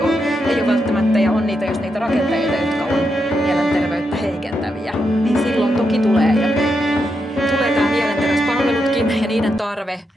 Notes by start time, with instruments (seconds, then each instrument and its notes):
Already playing: hurdy-gurdy D3 A3, harp A4 B4 C#5
0.03 viola da gamba E4, harp E5, frame drum
0.22 viola da gamba D4
0.26 harp D5
0.43 viola da gamba C#4, harp C#5, frame drum
0.64 viola da gamba B3
0.84 viola da gamba A3, harp A4, frame drum
1.26 frame drum
1.68 frame drum
2.08 viola da gamba C#4, harp C#5, frame drum
2.14 viola da gamba B3
2.19 viola da gamba C#4, harp C#5
2.28 viola da gamba E4, harp E5
2.47 viola da gamba D4, harp D5, frame drum
2.88 viola da gamba C#4, harp C#5, frame drum
3.09 viola da gamba C#4, harp C#5
3.29 viola da gamba D4, harp D5, frame drum
3.71 frame drum
4.12 frame drum
4.52 hurdy-gurdy D3 A3, frame drum
4.93 viola da gamba A3, harp A4, frame drum
5.25 viola da gamba B3
5.35 viola da gamba C#4, harp C#5, frame drum
5.55 viola da gamba B3, harp B4, frame drum
5.75 viola da gamba A3, harp A4, frame drum
6.15 harp B4, frame drum
6.36 viola da gamba C#4, harp C#5
6.56 viola da gamba D4, harp D5, frame drum
6.77 frame drum
6.96 frame drum
7.36 viola da gamba C#4, harp C#5, frame drum
7.66 viola da gamba D4, harp D5
7.77 frame drum
7.98 frame drum
8.17 viola da gamba D4, harp D5, frame drum
8.58 viola da gamba C#4, harp C#5, frame drum
8.78 harp B4
8.99 viola da gamba A3, harp A4, frame drum
9.05 viola da gamba B3
9.12 viola da gamba A3, harp A4
9.39 hurdy-gurdy D3 A3, frame drum